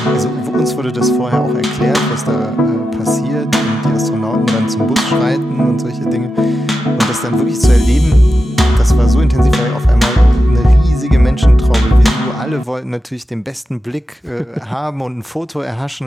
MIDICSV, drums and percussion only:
0, 0, Header, 1, 2, 480
1, 0, Start_track
1, 0, Key_signature, 2, "minor"
1, 0, Tempo, 631579
1, 44, Time_signature, 4, 2, 24, 8
1, 9601, End_track
2, 0, Start_track
2, 0, Title_t, "Drums"
2, 1244, Note_on_c, 9, 38, 57
2, 1320, Note_off_c, 9, 38, 0
2, 1483, Note_on_c, 9, 37, 79
2, 1483, Note_on_c, 9, 38, 99
2, 1490, Note_on_c, 9, 39, 80
2, 1559, Note_off_c, 9, 37, 0
2, 1559, Note_off_c, 9, 38, 0
2, 1566, Note_off_c, 9, 39, 0
2, 2682, Note_on_c, 9, 38, 109
2, 2689, Note_on_c, 9, 39, 91
2, 2758, Note_off_c, 9, 38, 0
2, 2765, Note_off_c, 9, 39, 0
2, 3403, Note_on_c, 9, 37, 84
2, 3403, Note_on_c, 9, 38, 61
2, 3479, Note_off_c, 9, 37, 0
2, 3479, Note_off_c, 9, 38, 0
2, 3771, Note_on_c, 9, 38, 115
2, 3778, Note_on_c, 9, 39, 87
2, 3847, Note_off_c, 9, 38, 0
2, 3854, Note_off_c, 9, 39, 0
2, 5084, Note_on_c, 9, 38, 58
2, 5160, Note_off_c, 9, 38, 0
2, 5323, Note_on_c, 9, 37, 82
2, 5323, Note_on_c, 9, 38, 100
2, 5330, Note_on_c, 9, 39, 84
2, 5399, Note_off_c, 9, 37, 0
2, 5399, Note_off_c, 9, 38, 0
2, 5406, Note_off_c, 9, 39, 0
2, 5803, Note_on_c, 9, 36, 119
2, 5803, Note_on_c, 9, 49, 98
2, 5879, Note_off_c, 9, 36, 0
2, 5879, Note_off_c, 9, 49, 0
2, 6172, Note_on_c, 9, 36, 92
2, 6248, Note_off_c, 9, 36, 0
2, 6523, Note_on_c, 9, 38, 116
2, 6530, Note_on_c, 9, 39, 92
2, 6599, Note_off_c, 9, 38, 0
2, 6606, Note_off_c, 9, 39, 0
2, 6652, Note_on_c, 9, 36, 88
2, 6728, Note_off_c, 9, 36, 0
2, 7245, Note_on_c, 9, 37, 85
2, 7245, Note_on_c, 9, 38, 63
2, 7321, Note_off_c, 9, 37, 0
2, 7321, Note_off_c, 9, 38, 0
2, 7483, Note_on_c, 9, 36, 94
2, 7559, Note_off_c, 9, 36, 0
2, 7611, Note_on_c, 9, 38, 111
2, 7618, Note_on_c, 9, 39, 93
2, 7687, Note_off_c, 9, 38, 0
2, 7694, Note_off_c, 9, 39, 0
2, 7724, Note_on_c, 9, 36, 121
2, 7800, Note_off_c, 9, 36, 0
2, 8092, Note_on_c, 9, 36, 95
2, 8168, Note_off_c, 9, 36, 0
2, 8444, Note_on_c, 9, 36, 97
2, 8520, Note_off_c, 9, 36, 0
2, 8685, Note_on_c, 9, 36, 95
2, 8761, Note_off_c, 9, 36, 0
2, 8924, Note_on_c, 9, 38, 61
2, 9000, Note_off_c, 9, 38, 0
2, 9052, Note_on_c, 9, 36, 99
2, 9128, Note_off_c, 9, 36, 0
2, 9163, Note_on_c, 9, 37, 82
2, 9163, Note_on_c, 9, 38, 105
2, 9170, Note_on_c, 9, 39, 85
2, 9239, Note_off_c, 9, 37, 0
2, 9239, Note_off_c, 9, 38, 0
2, 9246, Note_off_c, 9, 39, 0
2, 9601, End_track
0, 0, End_of_file